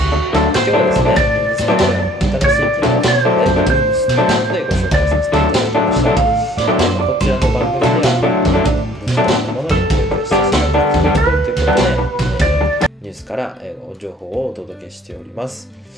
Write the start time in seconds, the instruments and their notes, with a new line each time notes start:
Already playing: fingered electric bass D2, electric slide guitar F#4
0.12 muted clean electric guitar stroke
0.33 fingered electric bass D2, clean electric guitar D3 F#3 A3 D4, electric slide guitar A4, snare, ride
0.53 fingered electric bass A2, electric slide guitar C5, muted clean electric guitar stroke, snare, ride
0.73 clean electric guitar D3 F#3 A3 D4
0.96 fingered electric bass B2, kick, snare, ride
1.05 clean electric guitar D3 F#3 A3 D4
1.16 fingered electric bass A2, electric slide guitar D5, muted clean electric guitar stroke, kick, snare, ride
1.58 fingered electric bass A2, snare, ride
1.68 clean electric guitar D3 F#3 A3 D4
1.79 fingered electric bass F#2, snare, ride
1.99 muted clean electric guitar stroke
2.21 fingered electric bass G2, kick, snare, ride
2.41 fingered electric bass A2, electric slide guitar D5, kick, ride
2.62 muted clean electric guitar stroke
2.82 fingered electric bass B2, clean electric guitar D3 F#3 A3 D4, snare, ride
3.03 fingered electric bass B2, muted clean electric guitar stroke, snare, ride
3.08 electric slide guitar C5
3.25 clean electric guitar D3 F#3 A3 D4
3.46 fingered electric bass F#2, kick, snare, ride
3.56 clean electric guitar D3 F#3 A3 D4
3.66 fingered electric bass A2, muted clean electric guitar stroke, kick, ride
3.70 electric slide guitar C5
4.08 fingered electric bass B2, snare, ride
4.18 clean electric guitar D3 F#3 A3 D4
4.28 fingered electric bass A2, snare, ride
4.50 muted clean electric guitar stroke
4.71 fingered electric bass F#2, kick, snare, ride
4.91 fingered electric bass D2, electric slide guitar D5, kick, snare, ride
5.12 muted clean electric guitar stroke
5.32 fingered electric bass D2, clean electric guitar D3 F#3 A3 D4, electric slide guitar A4, snare, ride
5.54 fingered electric bass A2, muted clean electric guitar stroke, snare, ride
5.75 clean electric guitar D3 F#3 A3 D4
5.96 fingered electric bass B2, kick, snare, ride
6.05 clean electric guitar D3 F#3 A3 D4
6.16 fingered electric bass A2, clean electric guitar F5, muted clean electric guitar stroke, kick, ride
6.57 fingered electric bass A2, clean electric guitar D5, snare, ride
6.68 clean electric guitar D3 F#3 A3 D4
6.79 fingered electric bass F#2, clean electric guitar C5, snare, ride
6.99 clean electric guitar D5, muted clean electric guitar stroke
7.21 fingered electric bass G2, clean electric guitar C5, kick, snare, ride
7.42 fingered electric bass A2, clean electric guitar A4, kick, ride
7.61 clean electric guitar F4, muted clean electric guitar stroke
7.82 fingered electric bass B2, clean electric guitar D3 F#3 A3 D4 A4, snare, ride
8.03 fingered electric bass B2, clean electric guitar F4, muted clean electric guitar stroke, snare, ride
8.23 clean electric guitar D3 F#3 A3 D4
8.45 fingered electric bass F#2, clean electric guitar D4, kick, snare, ride
8.54 clean electric guitar D3 F#3 A3 D4
8.65 fingered electric bass A2, muted clean electric guitar stroke, kick, ride
9.07 fingered electric bass B2, snare, ride
9.17 clean electric guitar D3 F#3 A3 D4
9.27 fingered electric bass A2, snare, ride
9.49 muted clean electric guitar stroke
9.69 fingered electric bass F#2, electric slide guitar A4, kick, snare, ride
9.90 fingered electric bass G1, kick, snare, ride
10.11 muted clean electric guitar stroke
10.31 fingered electric bass G1, clean electric guitar G2 G3 B3 D4, electric slide guitar G4, snare, ride
10.52 fingered electric bass D2, electric slide guitar A4, muted clean electric guitar stroke, snare, ride
10.74 clean electric guitar G2 G3 B3 D4
10.94 fingered electric bass E2, kick, snare, ride
11.04 clean electric guitar G2 G3 B3 D4
11.15 fingered electric bass D2, electric slide guitar B4, muted clean electric guitar stroke, kick, ride
11.57 fingered electric bass D2, snare, ride
11.68 clean electric guitar G2 G3 B3 D4
11.77 fingered electric bass B1, snare, ride
11.98 muted clean electric guitar stroke
12.19 fingered electric bass B1, kick, snare, ride
12.39 fingered electric bass D2, electric slide guitar D5, kick, snare, ride
12.61 muted clean electric guitar stroke
12.81 fingered electric bass E2, clean electric guitar G2 G3 B3 D4, snare, ride